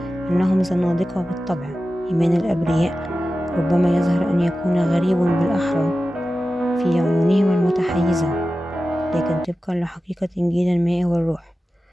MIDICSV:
0, 0, Header, 1, 3, 480
1, 0, Start_track
1, 0, Tempo, 967742
1, 408, Tempo, 916031
1, 1368, Tempo, 868307
1, 1369, Time_signature, 3, 2, 24, 8
1, 3288, Tempo, 921659
1, 3768, Tempo, 833333
1, 4728, Tempo, 783290
1, 5175, End_track
2, 0, Start_track
2, 0, Title_t, "French horn"
2, 0, Program_c, 0, 60
2, 0, Note_on_c, 0, 61, 67
2, 401, Note_on_c, 0, 59, 49
2, 409, Note_off_c, 0, 61, 0
2, 844, Note_off_c, 0, 59, 0
2, 848, Note_on_c, 0, 68, 45
2, 886, Note_on_c, 0, 66, 64
2, 894, Note_off_c, 0, 68, 0
2, 1212, Note_off_c, 0, 66, 0
2, 1216, Note_on_c, 0, 64, 69
2, 1368, Note_on_c, 0, 63, 76
2, 1376, Note_off_c, 0, 64, 0
2, 1606, Note_off_c, 0, 63, 0
2, 1609, Note_on_c, 0, 64, 76
2, 1735, Note_on_c, 0, 63, 74
2, 1744, Note_off_c, 0, 64, 0
2, 1850, Note_on_c, 0, 61, 80
2, 1858, Note_off_c, 0, 63, 0
2, 2335, Note_on_c, 0, 63, 80
2, 2343, Note_off_c, 0, 61, 0
2, 2583, Note_on_c, 0, 61, 77
2, 2591, Note_off_c, 0, 63, 0
2, 2698, Note_off_c, 0, 61, 0
2, 2701, Note_on_c, 0, 59, 71
2, 2815, Note_off_c, 0, 59, 0
2, 2819, Note_on_c, 0, 61, 83
2, 3282, Note_off_c, 0, 61, 0
2, 3291, Note_on_c, 0, 59, 77
2, 3769, Note_on_c, 0, 68, 89
2, 3777, Note_off_c, 0, 59, 0
2, 4094, Note_on_c, 0, 66, 85
2, 4103, Note_off_c, 0, 68, 0
2, 4255, Note_off_c, 0, 66, 0
2, 4260, Note_on_c, 0, 64, 86
2, 4582, Note_off_c, 0, 64, 0
2, 4736, Note_on_c, 0, 63, 87
2, 5175, Note_off_c, 0, 63, 0
2, 5175, End_track
3, 0, Start_track
3, 0, Title_t, "Grand piano"
3, 0, Program_c, 1, 0
3, 0, Note_on_c, 1, 35, 43
3, 40, Control_c, 1, 64, 127
3, 172, Note_on_c, 1, 54, 36
3, 411, Note_on_c, 1, 63, 37
3, 555, Note_off_c, 1, 54, 0
3, 647, Note_on_c, 1, 59, 33
3, 794, Note_off_c, 1, 63, 0
3, 889, Note_on_c, 1, 63, 34
3, 1031, Note_off_c, 1, 59, 0
3, 1132, Note_on_c, 1, 54, 34
3, 1277, Note_off_c, 1, 63, 0
3, 1350, Note_off_c, 1, 35, 0
3, 1369, Note_off_c, 1, 54, 0
3, 1369, Note_on_c, 1, 27, 52
3, 1374, Note_on_c, 1, 39, 57
3, 1379, Control_c, 1, 64, 0
3, 1474, Control_c, 1, 64, 127
3, 1608, Note_on_c, 1, 55, 43
3, 1850, Note_on_c, 1, 63, 48
3, 1988, Note_off_c, 1, 55, 0
3, 2090, Note_on_c, 1, 58, 44
3, 2233, Note_off_c, 1, 63, 0
3, 2335, Note_on_c, 1, 63, 43
3, 2477, Note_off_c, 1, 58, 0
3, 2574, Note_on_c, 1, 55, 42
3, 2720, Note_off_c, 1, 63, 0
3, 2791, Note_off_c, 1, 27, 0
3, 2793, Note_off_c, 1, 39, 0
3, 2811, Note_on_c, 1, 32, 52
3, 2814, Note_off_c, 1, 55, 0
3, 2817, Note_on_c, 1, 44, 56
3, 2823, Control_c, 1, 64, 0
3, 2921, Control_c, 1, 64, 127
3, 3059, Note_on_c, 1, 56, 43
3, 3300, Note_on_c, 1, 63, 49
3, 3433, Note_off_c, 1, 56, 0
3, 3533, Note_on_c, 1, 59, 43
3, 3681, Note_off_c, 1, 63, 0
3, 3765, Note_on_c, 1, 63, 45
3, 3922, Note_off_c, 1, 59, 0
3, 4012, Note_on_c, 1, 56, 42
3, 4157, Note_off_c, 1, 63, 0
3, 4232, Note_off_c, 1, 32, 0
3, 4235, Note_off_c, 1, 44, 0
3, 4246, Note_on_c, 1, 28, 56
3, 4249, Note_on_c, 1, 40, 56
3, 4254, Note_off_c, 1, 56, 0
3, 4264, Control_c, 1, 64, 0
3, 4347, Control_c, 1, 64, 127
3, 4495, Note_on_c, 1, 56, 45
3, 4733, Note_on_c, 1, 64, 52
3, 4874, Note_off_c, 1, 56, 0
3, 4976, Note_on_c, 1, 59, 47
3, 5115, Note_off_c, 1, 64, 0
3, 5175, Note_off_c, 1, 28, 0
3, 5175, Note_off_c, 1, 40, 0
3, 5175, Note_off_c, 1, 59, 0
3, 5175, End_track
0, 0, End_of_file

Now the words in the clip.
أنهم زنادقة بالطبع إيمان الأبرياء ربما يظهر أن يكون غريب بالأحرى في عيونهم المتحيزة. لكن طبقا لحقيقة إنجيل الماء والروح